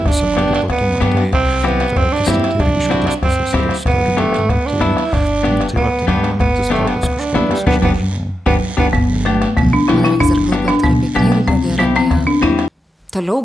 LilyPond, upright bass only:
\new Staff \with { instrumentName = "Upright bass" } { \clef bass \time 4/4 \key g \major \tempo 4 = 189 g,,2 d,4 g,4 | c,2 g,4 g,4 | c,2 g,4 d,4 | g,,2 d,4 d,4 |
g,,2 d,4 d,4 | g,,2 d,4 d,4 | g,,8 g,,8 r4. g,,8 r8 g,,8 | g,,2 b,,8 r8 b,,4 |
g,,2 b,,8 r8 b,,4 | c,2 e,8 r8 e,4 | }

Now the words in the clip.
visako ribotumą. Tai ta akistata irgi iš kitos pusės yra su to ribotumu. Tai, tai va, tai mano mintis tokios kažkokios, aš nežinau. Man reikia dar kalbant ir apie knygų mūgą, ir apie toliau